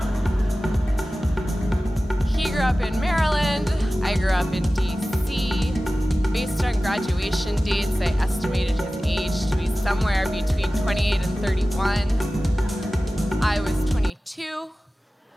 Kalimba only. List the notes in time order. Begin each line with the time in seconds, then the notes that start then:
0.01 G#3
0.15 D#4
0.25 F#4
0.39 G#4
0.50 G#3
0.88 D#4
0.99 D#3
1.23 G#3
1.47 G#3
1.61 D#4
1.72 F#4
1.86 G#4
1.96 G#3
2.34 D#4
2.45 D#3
2.69 G#3
2.94 G#3
3.07 D#4
3.18 G#3
3.42 G#3
3.56 D#4
3.67 F#4
3.80 G#4
3.91 G#3
4.29 D#4
4.40 D#3
4.64 G#3
4.89 G#3
5.02 D#4
5.13 F#4
5.26 G#4
5.37 G#3
5.75 D#4
5.86 D#3
6.10 G#3
6.35 G#3
6.48 D#4
6.59 F#4
6.73 G#4
6.84 G#3
7.22 D#4
7.33 D#3
7.57 G#3
7.82 G#3
7.95 D#4
8.06 F#4
8.19 G#4
8.30 G#3
8.68 D#4
8.79 D#3
9.03 G#3
9.28 G#3
9.42 D#4
9.52 F#4
9.66 G#4
9.76 G#3
10.14 D#4
10.26 G#3
10.50 F#3
10.74 C#4
10.88 B3
10.99 G#3
11.23 G#3
11.36 D#4
11.47 F#4
11.61 G#4
11.72 G#3
12.10 D#4
12.21 D#3
12.45 G#3
12.69 G#3
12.83 D#4
12.94 F#4
13.07 G#4
13.18 G#3
13.56 D#4
13.67 D#3
13.91 G#3